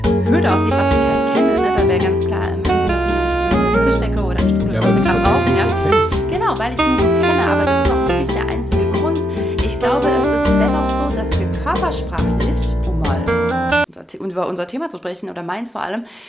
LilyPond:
<<
  \new Staff \with { instrumentName = "Tenor saxophone" } { \time 4/4 \key f \major \tempo 4 = 138 r4 ees'8 des'4. fes'8 ges'8 | r2 ges'8 f'4. | aes'8 bes'8 r2 g'8 f'8~ | f'4 g'8 a'8 r4. ees'8 |
e'8 f'8 d'8 des'8 c'8 f8 r4 | r2 r8 b8 c'8 d'8~ | d'8 c'4 r2 r8 | r2 r8 bes8 c'8 d'8 | }
  \new Staff \with { instrumentName = "Nylon-string guitar" } { \time 4/4 \key f \major << { <bes fes' aes'>8 <bes fes' aes'>4. <bes fes' aes'>4 <bes fes' aes'>8 r8 | <a e' g'>8 <a e' g'>4. <a ees' ges'>4 <a ees'>4 | <aes des' f'>8 <aes des' f'>4. <g des' f'>8 r8 <g des' f'>4 | <a e' g'>8 <a e' g'>4. <a e' g'>2 |
<a e' g'>2 <a e' g'>4 <a e' g'>8 r8 | <a e' g'>8 <a e' g'>4 <a e' g'>4. <a e' g'>8 r8 | <g bes ees'>4. <ees a c'>4. <ees a c'>8 r8 | <e a d'>8 <e a d'>4. <e a d'>2 | } \\ { ges2 des2 | f2 f2 | bes,2 ees2 | f2 c2 |
f2 c2 | f2 c2 | c2 f,2 | bes,2 f,2 | } >> }
  \new Staff \with { instrumentName = "Upright bass" } { \clef bass \time 4/4 \key f \major ges,2 des,8 des,4. | f,2 f,8 c,4. | bes,,2 ees,8 bes,,4. | f,2 c,8 c,4. |
f,2 c,8 c,4. | f,2 c,8 c,4. | c,2 f,8 c,4. | bes,,2 f,8 f,4. | }
  \new DrumStaff \with { instrumentName = "Drums" } \drummode { \time 4/4 <hh bd ss>8 hh8 hh8 <hh bd>8 <hh bd ss>8 hh8 <hh ss>8 <hh bd>8 | <hh bd>8 <hh ss>8 hh8 <hh bd>8 <hh bd ss>8 hh8 hh8 <hh bd>8 | <hh bd ss>8 hh8 hh8 <hh bd>8 <hh bd ss>8 hh8 <hh ss>8 <hh bd>8 | <hh bd>8 <hh ss>8 hh8 <hh bd>8 <hh bd ss>8 hh8 hh8 <hh bd>8 |
<hh bd ss>8 hh8 hh8 <hh bd>8 <hh bd ss>8 hh8 <hh ss>8 <hh bd>8 | <hh bd>8 <hh ss>8 hh8 <hh bd>8 <hh bd ss>8 hh8 hh8 <hh bd>8 | <hh bd ss>8 hh8 hh8 <hh bd>8 <hh bd ss>8 hh8 <hh ss>8 <hh bd>8 | <hh bd>8 <hh ss>8 hh8 <hh bd>8 <hh bd ss>8 hh8 hh8 <hh bd>8 | }
>>